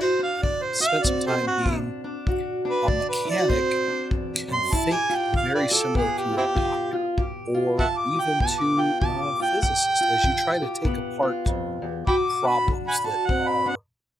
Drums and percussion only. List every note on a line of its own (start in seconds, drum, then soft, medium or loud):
0.43 kick medium
1.05 kick medium
1.66 kick medium
2.27 kick medium
2.88 kick medium
3.50 kick medium
4.11 kick medium
4.73 kick medium
5.34 kick medium
5.95 kick medium
6.57 kick medium
7.18 kick medium
7.79 kick medium
8.40 kick medium
9.02 kick medium
9.63 kick medium
10.24 kick medium
10.85 kick medium
11.46 kick medium
12.07 kick medium
12.68 kick medium
13.29 kick medium